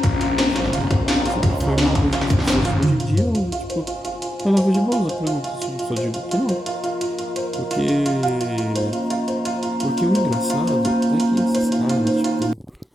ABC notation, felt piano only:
X:1
M:4/4
L:1/8
Q:1/4=172
K:Fm
V:1 name="Felt piano"
F F c F F c F F | F F c F F c c F | F F c F F c F F | F F c F F c F F |
F F c F F c F F | F F c F F F F f | F F c F F c F F | F F c F F c F F |
F F c F F c F F |]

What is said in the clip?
sabe? Sempre foi uma coisa que as pessoas, tipo, hoje em dia eu, tipo, relevo de boas a pergunta, só, só digo que não. Porque. Porque o engraçado é que esses caras, tipo,